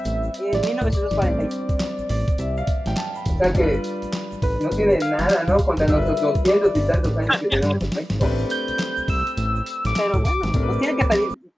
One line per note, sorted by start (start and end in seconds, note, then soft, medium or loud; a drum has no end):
0.00 1.17 G3 medium
0.00 1.18 C4 medium
0.00 1.18 D4 medium
0.00 1.19 B4 medium
0.00 0.56 E5 loud
0.05 0.30 A1 medium
0.05 closed hi-hat medium
0.05 tambourine medium
0.05 shaker medium
0.23 shaker medium
0.34 closed hi-hat medium
0.34 tambourine medium
0.52 0.62 A1 medium
0.52 0.94 D5 medium
0.52 snare medium
0.52 closed hi-hat medium
0.52 shaker medium
0.63 snare loud
0.63 clap medium
0.63 closed hi-hat medium
0.63 tambourine medium
0.63 shaker medium
0.81 0.91 A2 medium
0.81 kick medium
0.81 shaker medium
0.92 3.23 D5 loud
0.92 kick medium
0.92 closed hi-hat medium
0.92 tambourine medium
0.92 shaker soft
1.11 1.20 G#1 medium
1.11 snare medium
1.11 closed hi-hat soft
1.11 shaker soft
1.21 1.46 A1 loud
1.21 3.51 G3 medium
1.21 3.51 C4 medium
1.21 3.51 D4 medium
1.21 2.09 D5 medium
1.21 kick loud
1.21 closed hi-hat medium
1.21 tambourine medium
1.21 shaker medium
1.40 shaker medium
1.51 closed hi-hat medium
1.51 tambourine medium
1.51 shaker medium
1.69 1.74 A1 soft
1.69 kick medium
1.69 closed hi-hat soft
1.69 shaker soft
1.80 snare loud
1.80 clap medium
1.80 closed hi-hat medium
1.80 tambourine medium
1.80 shaker medium
1.98 2.03 A1 soft
1.98 shaker medium
2.09 2.25 A1 medium
2.09 2.37 D5 medium
2.09 open hi-hat medium
2.09 shaker soft
2.28 kick loud
2.28 closed hi-hat medium
2.28 shaker soft
2.38 2.63 C2 loud
2.38 2.56 E5 medium
2.38 closed hi-hat medium
2.38 tambourine medium
2.38 shaker medium
2.57 2.84 F5 medium
2.57 shaker medium
2.67 kick medium
2.67 closed hi-hat medium
2.67 tambourine medium
2.86 2.95 A1 medium
2.86 2.97 G5 medium
2.86 snare medium
2.86 closed hi-hat medium
2.86 shaker medium
2.96 3.14 A5 medium
2.96 snare loud
2.96 clap loud
2.96 closed hi-hat medium
2.96 tambourine medium
2.96 shaker medium
3.15 3.52 B5 medium
3.15 shaker medium
3.25 3.41 E1 medium
3.25 kick medium
3.25 closed hi-hat medium
3.25 tambourine medium
3.25 shaker soft
3.44 3.53 F#1 medium
3.44 snare medium
3.44 closed hi-hat soft
3.44 shaker soft
3.54 3.79 G1 loud
3.54 5.83 G3 medium
3.54 5.84 D4 medium
3.54 5.84 F4 medium
3.54 3.64 A4 medium
3.54 kick loud
3.54 closed hi-hat medium
3.54 tambourine medium
3.54 shaker medium
3.63 5.88 B4 medium
3.74 shaker soft
3.84 closed hi-hat medium
3.84 tambourine medium
3.84 shaker medium
4.02 4.07 A1 soft
4.02 closed hi-hat soft
4.02 shaker soft
4.13 snare loud
4.13 clap loud
4.13 closed hi-hat medium
4.13 tambourine medium
4.13 shaker medium
4.32 4.36 A1 soft
4.32 shaker medium
4.42 4.58 A1 medium
4.42 5.03 B4 loud
4.42 kick medium
4.42 open hi-hat medium
4.42 shaker soft
4.61 closed hi-hat medium
4.61 shaker soft
4.71 4.96 G1 loud
4.71 closed hi-hat medium
4.71 tambourine medium
4.71 shaker medium
4.90 shaker medium
5.00 5.59 F5 loud
5.00 closed hi-hat medium
5.00 tambourine medium
5.19 5.28 G1 medium
5.19 snare medium
5.19 closed hi-hat medium
5.19 shaker medium
5.29 snare loud
5.29 clap loud
5.29 closed hi-hat medium
5.29 tambourine medium
5.29 shaker medium
5.48 5.57 G2 medium
5.48 kick medium
5.48 shaker medium
5.59 kick medium
5.59 closed hi-hat medium
5.59 tambourine medium
5.59 shaker soft
5.77 5.86 F#1 medium
5.77 snare medium
5.77 closed hi-hat medium
5.77 shaker soft
5.87 6.12 G1 loud
5.87 8.17 G3 medium
5.87 8.17 D4 medium
5.87 8.18 F4 medium
5.87 5.97 A#4 medium
5.87 6.43 E5 loud
5.87 kick loud
5.87 closed hi-hat medium
5.87 tambourine medium
5.87 shaker medium
5.96 8.21 B4 medium
6.06 shaker soft
6.17 closed hi-hat medium
6.17 tambourine medium
6.17 shaker medium
6.35 6.40 G1 soft
6.35 kick medium
6.35 closed hi-hat soft
6.35 shaker soft
6.46 7.60 D5 loud
6.46 snare loud
6.46 clap loud
6.46 closed hi-hat medium
6.46 tambourine medium
6.46 shaker medium
6.64 6.69 G1 soft
6.64 shaker medium
6.75 6.91 G1 loud
6.75 open hi-hat medium
6.75 shaker soft
6.94 kick loud
6.94 closed hi-hat medium
6.94 shaker soft
7.04 7.29 A1 loud
7.04 snare medium
7.04 closed hi-hat medium
7.04 shaker medium
7.23 shaker medium
7.33 snare medium
7.33 closed hi-hat medium
7.33 shaker soft
7.52 7.61 G1 medium
7.52 closed hi-hat medium
7.52 shaker soft
7.62 7.78 G2 loud
7.62 snare medium
7.62 closed hi-hat medium
7.62 shaker medium
7.81 7.90 G1 medium
7.81 snare medium
7.81 shaker medium
7.92 snare loud
7.92 open hi-hat medium
7.92 shaker soft
8.10 8.19 G#1 medium
8.10 snare medium
8.10 closed hi-hat soft
8.10 shaker soft
8.21 8.45 A1 loud
8.21 10.50 A3 medium
8.21 10.50 C4 medium
8.21 10.51 D4 medium
8.21 10.51 G4 medium
8.21 10.51 B4 medium
8.21 kick loud
8.21 closed hi-hat medium
8.21 crash loud
8.21 tambourine medium
8.21 shaker medium
8.39 shaker soft
8.50 9.11 G6 loud
8.50 closed hi-hat medium
8.50 tambourine medium
8.50 shaker medium
8.68 8.73 C2 soft
8.68 closed hi-hat medium
8.68 shaker soft
8.79 snare loud
8.79 clap medium
8.79 closed hi-hat medium
8.79 tambourine medium
8.79 shaker medium
8.97 9.02 C2 medium
8.97 shaker medium
9.08 9.23 C2 medium
9.08 9.88 E6 loud
9.08 kick medium
9.08 open hi-hat medium
9.08 shaker soft
9.27 closed hi-hat medium
9.27 shaker soft
9.37 9.62 A1 loud
9.37 closed hi-hat medium
9.37 tambourine medium
9.37 shaker medium
9.56 shaker medium
9.66 closed hi-hat medium
9.66 tambourine medium
9.85 9.94 A1 medium
9.85 10.26 D6 medium
9.85 snare medium
9.85 closed hi-hat medium
9.85 shaker medium
9.95 snare loud
9.95 clap medium
9.95 closed hi-hat medium
9.95 tambourine medium
9.95 shaker medium
10.14 10.23 A2 medium
10.14 kick loud
10.14 shaker medium
10.25 11.34 D6 loud
10.25 kick medium
10.25 closed hi-hat medium
10.25 tambourine medium
10.25 shaker soft
10.43 10.52 G#1 medium
10.43 snare medium
10.43 closed hi-hat medium
10.43 shaker soft
10.53 10.78 A1 loud
10.53 11.34 A3 medium
10.53 11.34 C4 medium
10.53 11.34 D4 medium
10.53 11.34 G4 medium
10.53 10.63 A#4 medium
10.53 kick loud
10.53 closed hi-hat medium
10.53 tambourine medium
10.53 shaker medium
10.63 11.34 B4 medium
10.72 shaker medium
10.83 closed hi-hat medium
10.83 tambourine medium
10.83 shaker soft
11.01 11.06 A1 soft
11.01 kick medium
11.01 closed hi-hat soft
11.01 shaker medium
11.12 snare loud
11.12 clap medium
11.12 closed hi-hat medium
11.12 tambourine medium
11.12 shaker medium
11.30 11.34 A1 medium
11.30 shaker medium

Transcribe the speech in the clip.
En 1945. O sea que no tiene nada, ¿no? Contra nuestros doscientos y tantos años que tenemos en México. Pero bueno, nos tienen que pedir